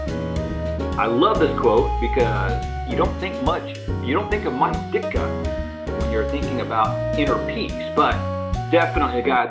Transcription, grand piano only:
0, 0, Header, 1, 2, 480
1, 0, Start_track
1, 0, Tempo, 423131
1, 566, Time_signature, 3, 2, 24, 8
1, 10621, End_track
2, 0, Start_track
2, 0, Title_t, "Grand piano"
2, 0, Program_c, 0, 0
2, 77, Note_on_c, 0, 52, 64
2, 85, Note_on_c, 0, 46, 59
2, 89, Note_on_c, 0, 63, 58
2, 95, Note_on_c, 0, 68, 58
2, 98, Note_on_c, 0, 71, 72
2, 822, Note_off_c, 0, 52, 0
2, 825, Note_off_c, 0, 46, 0
2, 828, Note_off_c, 0, 63, 0
2, 831, Note_off_c, 0, 68, 0
2, 832, Note_off_c, 0, 71, 0
2, 888, Note_on_c, 0, 51, 58
2, 893, Note_on_c, 0, 56, 56
2, 901, Note_on_c, 0, 61, 53
2, 905, Note_on_c, 0, 70, 65
2, 908, Note_on_c, 0, 66, 55
2, 1031, Note_off_c, 0, 51, 0
2, 1033, Note_off_c, 0, 56, 0
2, 1037, Note_off_c, 0, 61, 0
2, 1039, Note_off_c, 0, 70, 0
2, 1040, Note_off_c, 0, 66, 0
2, 1523, Note_on_c, 0, 49, 67
2, 1530, Note_on_c, 0, 54, 62
2, 1536, Note_on_c, 0, 59, 57
2, 1540, Note_on_c, 0, 64, 61
2, 1546, Note_on_c, 0, 68, 75
2, 1817, Note_off_c, 0, 49, 0
2, 1821, Note_off_c, 0, 54, 0
2, 1824, Note_off_c, 0, 59, 0
2, 1826, Note_off_c, 0, 64, 0
2, 1829, Note_off_c, 0, 68, 0
2, 3280, Note_on_c, 0, 49, 62
2, 3290, Note_on_c, 0, 54, 62
2, 3292, Note_on_c, 0, 59, 61
2, 3299, Note_on_c, 0, 64, 57
2, 3306, Note_on_c, 0, 68, 73
2, 3428, Note_off_c, 0, 49, 0
2, 3432, Note_off_c, 0, 54, 0
2, 3434, Note_off_c, 0, 59, 0
2, 3437, Note_off_c, 0, 64, 0
2, 3441, Note_off_c, 0, 68, 0
2, 4400, Note_on_c, 0, 51, 56
2, 4400, Note_on_c, 0, 56, 51
2, 4406, Note_on_c, 0, 61, 53
2, 4414, Note_on_c, 0, 66, 50
2, 4418, Note_on_c, 0, 70, 59
2, 5144, Note_off_c, 0, 51, 0
2, 5145, Note_off_c, 0, 56, 0
2, 5147, Note_off_c, 0, 61, 0
2, 5151, Note_off_c, 0, 66, 0
2, 5154, Note_off_c, 0, 70, 0
2, 5211, Note_on_c, 0, 52, 64
2, 5214, Note_on_c, 0, 58, 57
2, 5223, Note_on_c, 0, 63, 60
2, 5227, Note_on_c, 0, 68, 59
2, 5232, Note_on_c, 0, 71, 70
2, 5353, Note_off_c, 0, 52, 0
2, 5355, Note_off_c, 0, 58, 0
2, 5359, Note_off_c, 0, 63, 0
2, 5362, Note_off_c, 0, 68, 0
2, 5364, Note_off_c, 0, 71, 0
2, 5853, Note_on_c, 0, 49, 65
2, 5862, Note_on_c, 0, 54, 59
2, 5864, Note_on_c, 0, 59, 59
2, 5870, Note_on_c, 0, 64, 61
2, 5877, Note_on_c, 0, 68, 75
2, 6143, Note_off_c, 0, 49, 0
2, 6147, Note_off_c, 0, 54, 0
2, 6148, Note_off_c, 0, 59, 0
2, 6151, Note_off_c, 0, 64, 0
2, 6155, Note_off_c, 0, 68, 0
2, 6650, Note_on_c, 0, 56, 61
2, 6651, Note_on_c, 0, 51, 64
2, 6657, Note_on_c, 0, 61, 61
2, 6664, Note_on_c, 0, 66, 62
2, 6670, Note_on_c, 0, 70, 75
2, 6793, Note_off_c, 0, 51, 0
2, 6793, Note_off_c, 0, 56, 0
2, 6796, Note_off_c, 0, 61, 0
2, 6800, Note_off_c, 0, 66, 0
2, 6803, Note_off_c, 0, 70, 0
2, 7283, Note_on_c, 0, 51, 64
2, 7290, Note_on_c, 0, 56, 60
2, 7291, Note_on_c, 0, 61, 57
2, 7298, Note_on_c, 0, 66, 56
2, 7302, Note_on_c, 0, 73, 72
2, 7578, Note_off_c, 0, 51, 0
2, 7581, Note_off_c, 0, 56, 0
2, 7581, Note_off_c, 0, 61, 0
2, 7585, Note_off_c, 0, 66, 0
2, 7587, Note_off_c, 0, 73, 0
2, 8240, Note_on_c, 0, 51, 57
2, 8247, Note_on_c, 0, 56, 58
2, 8251, Note_on_c, 0, 61, 58
2, 8253, Note_on_c, 0, 66, 55
2, 8263, Note_on_c, 0, 70, 65
2, 8535, Note_off_c, 0, 51, 0
2, 8539, Note_off_c, 0, 56, 0
2, 8541, Note_off_c, 0, 61, 0
2, 8542, Note_off_c, 0, 66, 0
2, 8547, Note_off_c, 0, 70, 0
2, 10476, Note_on_c, 0, 54, 67
2, 10482, Note_on_c, 0, 60, 59
2, 10486, Note_on_c, 0, 65, 63
2, 10494, Note_on_c, 0, 70, 59
2, 10495, Note_on_c, 0, 73, 71
2, 10621, Note_off_c, 0, 54, 0
2, 10621, Note_off_c, 0, 60, 0
2, 10621, Note_off_c, 0, 65, 0
2, 10621, Note_off_c, 0, 70, 0
2, 10621, Note_off_c, 0, 73, 0
2, 10621, End_track
0, 0, End_of_file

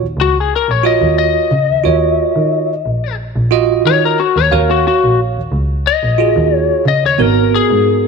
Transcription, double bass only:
0, 0, Header, 1, 2, 480
1, 0, Start_track
1, 0, Key_signature, -6, "minor"
1, 0, Tempo, 668151
1, 1330, Time_signature, 4, 2, 24, 8
1, 5802, End_track
2, 0, Start_track
2, 0, Title_t, "Double bass"
2, 0, Program_c, 0, 43
2, 10, Note_on_c, 0, 39, 38
2, 118, Note_off_c, 0, 39, 0
2, 122, Note_on_c, 0, 37, 83
2, 323, Note_off_c, 0, 37, 0
2, 490, Note_on_c, 0, 34, 79
2, 689, Note_off_c, 0, 34, 0
2, 729, Note_on_c, 0, 39, 88
2, 929, Note_off_c, 0, 39, 0
2, 1086, Note_on_c, 0, 49, 93
2, 1191, Note_off_c, 0, 49, 0
2, 1217, Note_on_c, 0, 39, 36
2, 1323, Note_off_c, 0, 39, 0
2, 1331, Note_on_c, 0, 39, 96
2, 1528, Note_off_c, 0, 39, 0
2, 1692, Note_on_c, 0, 51, 82
2, 1985, Note_off_c, 0, 51, 0
2, 2053, Note_on_c, 0, 34, 78
2, 2353, Note_off_c, 0, 34, 0
2, 2412, Note_on_c, 0, 34, 80
2, 2705, Note_off_c, 0, 34, 0
2, 2770, Note_on_c, 0, 51, 90
2, 2968, Note_off_c, 0, 51, 0
2, 3133, Note_on_c, 0, 39, 85
2, 3229, Note_off_c, 0, 39, 0
2, 3247, Note_on_c, 0, 39, 95
2, 3446, Note_off_c, 0, 39, 0
2, 3618, Note_on_c, 0, 34, 82
2, 3814, Note_off_c, 0, 34, 0
2, 3852, Note_on_c, 0, 39, 35
2, 3961, Note_off_c, 0, 39, 0
2, 3966, Note_on_c, 0, 37, 84
2, 4165, Note_off_c, 0, 37, 0
2, 4332, Note_on_c, 0, 34, 83
2, 4531, Note_off_c, 0, 34, 0
2, 4571, Note_on_c, 0, 39, 89
2, 4770, Note_off_c, 0, 39, 0
2, 4924, Note_on_c, 0, 49, 90
2, 5029, Note_off_c, 0, 49, 0
2, 5050, Note_on_c, 0, 39, 38
2, 5159, Note_off_c, 0, 39, 0
2, 5166, Note_on_c, 0, 32, 98
2, 5364, Note_off_c, 0, 32, 0
2, 5535, Note_on_c, 0, 44, 83
2, 5802, Note_off_c, 0, 44, 0
2, 5802, End_track
0, 0, End_of_file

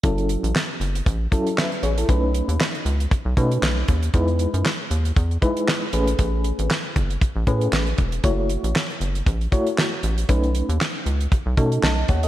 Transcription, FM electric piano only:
0, 0, Header, 1, 2, 480
1, 0, Start_track
1, 0, Tempo, 512821
1, 34, Time_signature, 4, 2, 24, 8
1, 11490, End_track
2, 0, Start_track
2, 0, Title_t, "FM electric piano"
2, 0, Program_c, 0, 5
2, 32, Note_on_c, 0, 54, 74
2, 37, Note_on_c, 0, 61, 70
2, 38, Note_on_c, 0, 64, 65
2, 42, Note_on_c, 0, 69, 80
2, 560, Note_off_c, 0, 54, 0
2, 563, Note_off_c, 0, 61, 0
2, 563, Note_off_c, 0, 64, 0
2, 565, Note_off_c, 0, 69, 0
2, 1232, Note_on_c, 0, 54, 82
2, 1234, Note_on_c, 0, 61, 69
2, 1237, Note_on_c, 0, 64, 72
2, 1239, Note_on_c, 0, 69, 87
2, 1474, Note_on_c, 0, 76, 60
2, 1476, Note_off_c, 0, 64, 0
2, 1476, Note_off_c, 0, 69, 0
2, 1479, Note_on_c, 0, 71, 52
2, 1635, Note_off_c, 0, 54, 0
2, 1637, Note_off_c, 0, 61, 0
2, 1702, Note_off_c, 0, 76, 0
2, 1705, Note_off_c, 0, 71, 0
2, 1714, Note_on_c, 0, 73, 65
2, 1719, Note_on_c, 0, 68, 57
2, 1841, Note_off_c, 0, 73, 0
2, 1844, Note_off_c, 0, 68, 0
2, 1850, Note_on_c, 0, 69, 65
2, 1855, Note_on_c, 0, 64, 54
2, 1952, Note_on_c, 0, 57, 74
2, 1954, Note_on_c, 0, 61, 69
2, 1956, Note_on_c, 0, 63, 65
2, 1959, Note_on_c, 0, 71, 89
2, 2077, Note_off_c, 0, 69, 0
2, 2080, Note_off_c, 0, 64, 0
2, 2480, Note_off_c, 0, 57, 0
2, 2482, Note_off_c, 0, 61, 0
2, 2482, Note_off_c, 0, 63, 0
2, 2484, Note_off_c, 0, 71, 0
2, 3152, Note_on_c, 0, 57, 84
2, 3155, Note_on_c, 0, 61, 73
2, 3159, Note_on_c, 0, 63, 76
2, 3161, Note_on_c, 0, 71, 90
2, 3555, Note_off_c, 0, 57, 0
2, 3557, Note_off_c, 0, 61, 0
2, 3559, Note_off_c, 0, 63, 0
2, 3560, Note_off_c, 0, 71, 0
2, 3874, Note_on_c, 0, 56, 73
2, 3876, Note_on_c, 0, 63, 75
2, 3877, Note_on_c, 0, 64, 67
2, 3880, Note_on_c, 0, 71, 86
2, 4401, Note_off_c, 0, 56, 0
2, 4402, Note_off_c, 0, 63, 0
2, 4403, Note_off_c, 0, 64, 0
2, 4405, Note_off_c, 0, 71, 0
2, 5070, Note_on_c, 0, 56, 79
2, 5073, Note_on_c, 0, 63, 78
2, 5076, Note_on_c, 0, 64, 73
2, 5077, Note_on_c, 0, 71, 92
2, 5474, Note_off_c, 0, 56, 0
2, 5476, Note_off_c, 0, 63, 0
2, 5477, Note_off_c, 0, 64, 0
2, 5478, Note_off_c, 0, 71, 0
2, 5550, Note_on_c, 0, 57, 82
2, 5552, Note_on_c, 0, 61, 77
2, 5554, Note_on_c, 0, 68, 74
2, 5558, Note_on_c, 0, 71, 96
2, 6326, Note_off_c, 0, 57, 0
2, 6327, Note_off_c, 0, 61, 0
2, 6328, Note_off_c, 0, 68, 0
2, 6330, Note_off_c, 0, 71, 0
2, 6990, Note_on_c, 0, 57, 74
2, 6994, Note_on_c, 0, 61, 73
2, 6996, Note_on_c, 0, 68, 71
2, 6998, Note_on_c, 0, 71, 89
2, 7394, Note_off_c, 0, 57, 0
2, 7396, Note_off_c, 0, 61, 0
2, 7397, Note_off_c, 0, 68, 0
2, 7398, Note_off_c, 0, 71, 0
2, 7709, Note_on_c, 0, 57, 79
2, 7710, Note_on_c, 0, 64, 69
2, 7713, Note_on_c, 0, 66, 66
2, 7715, Note_on_c, 0, 73, 83
2, 8239, Note_off_c, 0, 57, 0
2, 8239, Note_off_c, 0, 64, 0
2, 8241, Note_off_c, 0, 66, 0
2, 8242, Note_off_c, 0, 73, 0
2, 8909, Note_on_c, 0, 57, 78
2, 8911, Note_on_c, 0, 64, 72
2, 8912, Note_on_c, 0, 66, 75
2, 8915, Note_on_c, 0, 73, 92
2, 9314, Note_off_c, 0, 57, 0
2, 9315, Note_off_c, 0, 64, 0
2, 9315, Note_off_c, 0, 66, 0
2, 9317, Note_off_c, 0, 73, 0
2, 9629, Note_on_c, 0, 57, 71
2, 9633, Note_on_c, 0, 61, 70
2, 9634, Note_on_c, 0, 63, 70
2, 9637, Note_on_c, 0, 71, 81
2, 10159, Note_off_c, 0, 57, 0
2, 10161, Note_off_c, 0, 61, 0
2, 10162, Note_off_c, 0, 63, 0
2, 10163, Note_off_c, 0, 71, 0
2, 10829, Note_on_c, 0, 57, 79
2, 10831, Note_on_c, 0, 61, 72
2, 10834, Note_on_c, 0, 63, 74
2, 10838, Note_on_c, 0, 69, 85
2, 11071, Note_on_c, 0, 81, 59
2, 11076, Note_off_c, 0, 69, 0
2, 11077, Note_on_c, 0, 75, 54
2, 11234, Note_off_c, 0, 57, 0
2, 11235, Note_off_c, 0, 61, 0
2, 11236, Note_off_c, 0, 63, 0
2, 11300, Note_off_c, 0, 81, 0
2, 11304, Note_off_c, 0, 75, 0
2, 11314, Note_on_c, 0, 78, 67
2, 11321, Note_on_c, 0, 73, 57
2, 11442, Note_off_c, 0, 78, 0
2, 11445, Note_off_c, 0, 73, 0
2, 11452, Note_on_c, 0, 75, 68
2, 11456, Note_on_c, 0, 69, 55
2, 11490, Note_off_c, 0, 69, 0
2, 11490, Note_off_c, 0, 75, 0
2, 11490, End_track
0, 0, End_of_file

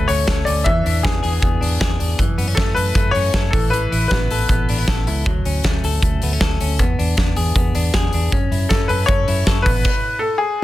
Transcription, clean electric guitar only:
0, 0, Header, 1, 2, 480
1, 0, Start_track
1, 0, Key_signature, 3, "major"
1, 0, Tempo, 382897
1, 832, Time_signature, 4, 2, 24, 8
1, 13337, End_track
2, 0, Start_track
2, 0, Title_t, "Clean electric guitar"
2, 0, Program_c, 0, 27
2, 0, Note_on_c, 0, 54, 75
2, 0, Note_on_c, 0, 57, 59
2, 0, Note_on_c, 0, 69, 59
2, 106, Note_on_c, 0, 61, 51
2, 334, Note_off_c, 0, 69, 0
2, 349, Note_on_c, 0, 69, 62
2, 577, Note_off_c, 0, 61, 0
2, 592, Note_on_c, 0, 61, 50
2, 829, Note_off_c, 0, 54, 0
2, 834, Note_on_c, 0, 52, 80
2, 879, Note_off_c, 0, 57, 0
2, 879, Note_off_c, 0, 69, 0
2, 880, Note_off_c, 0, 61, 0
2, 1081, Note_on_c, 0, 62, 59
2, 1311, Note_on_c, 0, 59, 52
2, 1539, Note_on_c, 0, 68, 59
2, 1772, Note_off_c, 0, 59, 0
2, 1787, Note_on_c, 0, 59, 60
2, 2004, Note_off_c, 0, 62, 0
2, 2019, Note_on_c, 0, 62, 56
2, 2248, Note_off_c, 0, 68, 0
2, 2263, Note_on_c, 0, 68, 61
2, 2486, Note_off_c, 0, 62, 0
2, 2501, Note_on_c, 0, 62, 57
2, 2739, Note_off_c, 0, 52, 0
2, 2744, Note_on_c, 0, 52, 71
2, 2795, Note_off_c, 0, 62, 0
2, 2796, Note_off_c, 0, 68, 0
2, 2798, Note_off_c, 0, 59, 0
2, 2983, Note_on_c, 0, 59, 58
2, 3103, Note_off_c, 0, 59, 0
2, 3103, Note_on_c, 0, 61, 44
2, 3222, Note_on_c, 0, 57, 53
2, 3463, Note_on_c, 0, 69, 58
2, 3710, Note_off_c, 0, 57, 0
2, 3715, Note_on_c, 0, 57, 54
2, 3944, Note_off_c, 0, 61, 0
2, 3959, Note_on_c, 0, 61, 54
2, 4201, Note_off_c, 0, 69, 0
2, 4206, Note_on_c, 0, 69, 56
2, 4423, Note_off_c, 0, 52, 0
2, 4438, Note_on_c, 0, 52, 72
2, 4484, Note_off_c, 0, 61, 0
2, 4662, Note_off_c, 0, 52, 0
2, 4677, Note_on_c, 0, 52, 75
2, 4914, Note_on_c, 0, 64, 56
2, 5157, Note_off_c, 0, 57, 0
2, 5162, Note_on_c, 0, 59, 57
2, 5199, Note_off_c, 0, 69, 0
2, 5406, Note_on_c, 0, 69, 59
2, 5631, Note_off_c, 0, 59, 0
2, 5646, Note_on_c, 0, 59, 57
2, 5874, Note_off_c, 0, 64, 0
2, 5886, Note_on_c, 0, 62, 54
2, 5997, Note_off_c, 0, 62, 0
2, 5997, Note_on_c, 0, 64, 50
2, 6113, Note_off_c, 0, 69, 0
2, 6128, Note_on_c, 0, 69, 59
2, 6344, Note_off_c, 0, 64, 0
2, 6359, Note_on_c, 0, 64, 48
2, 6592, Note_off_c, 0, 52, 0
2, 6597, Note_on_c, 0, 54, 75
2, 6645, Note_off_c, 0, 64, 0
2, 6648, Note_off_c, 0, 59, 0
2, 6649, Note_off_c, 0, 69, 0
2, 6842, Note_on_c, 0, 61, 58
2, 7088, Note_on_c, 0, 57, 49
2, 7328, Note_on_c, 0, 69, 56
2, 7554, Note_off_c, 0, 57, 0
2, 7569, Note_on_c, 0, 57, 51
2, 7798, Note_off_c, 0, 61, 0
2, 7813, Note_on_c, 0, 59, 54
2, 7934, Note_off_c, 0, 59, 0
2, 7934, Note_on_c, 0, 61, 49
2, 8033, Note_off_c, 0, 69, 0
2, 8048, Note_on_c, 0, 69, 60
2, 8269, Note_off_c, 0, 61, 0
2, 8284, Note_on_c, 0, 61, 54
2, 8513, Note_off_c, 0, 57, 0
2, 8515, Note_off_c, 0, 54, 0
2, 8518, Note_on_c, 0, 59, 79
2, 8567, Note_off_c, 0, 61, 0
2, 8569, Note_off_c, 0, 69, 0
2, 8762, Note_on_c, 0, 62, 60
2, 8979, Note_off_c, 0, 59, 0
2, 8994, Note_on_c, 0, 59, 53
2, 9235, Note_on_c, 0, 68, 60
2, 9458, Note_off_c, 0, 59, 0
2, 9473, Note_on_c, 0, 59, 56
2, 9702, Note_off_c, 0, 62, 0
2, 9717, Note_on_c, 0, 62, 58
2, 9951, Note_off_c, 0, 68, 0
2, 9966, Note_on_c, 0, 68, 67
2, 10191, Note_off_c, 0, 62, 0
2, 10206, Note_on_c, 0, 62, 56
2, 10433, Note_off_c, 0, 59, 0
2, 10444, Note_on_c, 0, 61, 75
2, 10487, Note_off_c, 0, 68, 0
2, 10488, Note_off_c, 0, 62, 0
2, 10675, Note_on_c, 0, 64, 57
2, 10906, Note_off_c, 0, 61, 0
2, 10921, Note_on_c, 0, 61, 55
2, 11159, Note_on_c, 0, 69, 56
2, 11387, Note_off_c, 0, 61, 0
2, 11402, Note_on_c, 0, 61, 57
2, 11633, Note_off_c, 0, 64, 0
2, 11638, Note_on_c, 0, 64, 56
2, 11861, Note_off_c, 0, 69, 0
2, 11876, Note_on_c, 0, 69, 63
2, 12116, Note_off_c, 0, 61, 0
2, 12121, Note_on_c, 0, 59, 67
2, 12162, Note_off_c, 0, 69, 0
2, 12405, Note_off_c, 0, 59, 0
2, 13032, Note_off_c, 0, 64, 0
2, 13337, End_track
0, 0, End_of_file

